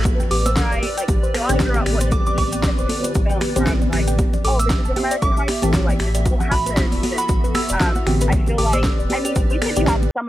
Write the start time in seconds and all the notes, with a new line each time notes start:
Already playing: A1
0.05 G4 B4 D5, kick, closed hi-hat, high conga, cabasa
0.20 G5, muted conga, low conga, cabasa
0.31 A1 G4 D6, open hi-hat
0.46 C5 E6, closed hi-hat, muted conga, high conga, cabasa
0.56 A4, kick, snare, closed hi-hat, cabasa
0.72 E1 D5, cabasa
0.83 G4, open hi-hat, muted conga, high conga
0.97 G5, closed hi-hat, cabasa
1.08 A1 G4, kick, closed hi-hat, muted conga, cabasa
1.23 C5, cabasa
1.34 A4, finger snap, open hi-hat, high conga
1.49 A1 D3 B3 C4 G4 D5, closed hi-hat, muted conga, cabasa
1.60 G4, kick, snare, closed hi-hat, cabasa
1.74 G5, muted conga, high conga, cabasa
1.86 A1 G4, finger snap, open hi-hat
2.01 C5, closed hi-hat, cabasa
2.11 A4 D6, kick, closed hi-hat, muted conga, high conga, cabasa
2.26 D5 D6, low conga, cabasa
2.38 A1 G4 D6, kick, open hi-hat, muted conga
2.52 G5, closed hi-hat, high conga, cabasa
2.63 G4, kick, snare, closed hi-hat, cabasa
2.78 E1 C5, muted conga, cabasa
2.89 A4, open hi-hat, high conga
3.04 D5, closed hi-hat, muted conga, cabasa
3.15 A1 G4, kick, closed hi-hat, cabasa
3.30 G5, low conga, cabasa
3.41 G4, finger snap, open hi-hat, muted conga, high conga
3.56 A1 D3 B3 C4 G4 C5, closed hi-hat, cabasa
3.66 A4, kick, snare, closed hi-hat, muted conga, cabasa
3.82 D5, high conga, cabasa
3.92 A1 G4, finger snap, open hi-hat, low conga
4.08 G5, closed hi-hat, muted conga, cabasa
4.18 G4 E5, kick, closed hi-hat, high conga, cabasa
4.33 D5, muted conga, low conga, cabasa
4.45 A1 A4 D6, open hi-hat
4.59 E5 E6, closed hi-hat, high conga, cabasa
4.70 G4, kick, snare, closed hi-hat, muted conga, cabasa
4.85 E1 A5, cabasa
4.96 G4, open hi-hat, muted conga, high conga
5.11 D5, closed hi-hat, cabasa
5.22 A1 A4 D6, kick, closed hi-hat, cabasa
5.37 E5, muted conga, cabasa
5.48 G4, finger snap, open hi-hat, high conga
5.62 A1 E3 C4 G4 A5, closed hi-hat, muted conga, cabasa
5.73 G4, kick, snare, closed hi-hat, cabasa
5.89 D5, high conga, cabasa
5.99 A1 B3 F#4 G4 A4, finger snap, open hi-hat, muted conga
6.15 D5, closed hi-hat, cabasa
6.25 F#4, kick, closed hi-hat, muted conga, high conga, cabasa
6.40 F#5, low conga, cabasa
6.51 A1 F#4 B5, kick, open hi-hat
6.66 B4, closed hi-hat, muted conga, high conga, cabasa
6.77 G4, kick, snare, closed hi-hat, cabasa
6.92 E1 D5, open hi-hat, muted conga, cabasa
7.03 F#4, open hi-hat, high conga
7.18 F#5 B5, closed hi-hat, cabasa
7.29 A1 F#4, kick, closed hi-hat, muted conga, cabasa
7.44 B4, low conga, cabasa
7.55 G4 E6, finger snap, open hi-hat, muted conga, high conga
7.69 E1 D5, closed hi-hat, cabasa
7.80 F#4, kick, snare, closed hi-hat, cabasa
7.95 F#5, muted conga, high conga, cabasa
8.07 A1 D3 B3 C4 F#4 G4, finger snap, open hi-hat, low conga
8.21 B4, closed hi-hat, muted conga, cabasa
8.32 G4 B4 D5, kick, closed hi-hat, high conga, cabasa
8.46 G4, muted conga, low conga, cabasa
8.58 A1 G4 D6, open hi-hat
8.73 C5 E6, closed hi-hat, muted conga, high conga, cabasa
8.84 A4, kick, snare, closed hi-hat, cabasa
8.99 E1 D5, cabasa
9.10 G4, open hi-hat, muted conga, high conga
9.25 G4, closed hi-hat, cabasa
9.35 A1 G4, kick, closed hi-hat, muted conga, cabasa
9.50 C5, cabasa
9.62 A4, finger snap, open hi-hat, high conga
9.76 A1 D3 B3 C4 G4 D5, closed hi-hat, muted conga, cabasa
9.87 G4, kick, snare, closed hi-hat, cabasa
10.02 G4, muted conga, high conga, cabasa